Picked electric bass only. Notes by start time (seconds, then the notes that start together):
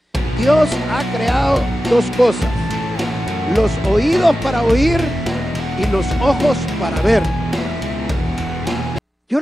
0.15 B1
0.71 B1
1.00 B1
1.28 F#2
1.56 B1
1.85 B1
2.13 B1
2.41 A1
2.70 A1
2.99 A1
3.27 F#2
3.56 A1
3.84 A1
4.12 A1
4.41 A1
4.69 E1
5.26 E1
5.54 E1
5.83 B1
6.11 E1
6.40 E1
6.68 C#2
6.96 E1
7.25 E1
7.53 E1
7.82 C#2
8.09 E1
8.38 E1
8.66 E1
8.95 E1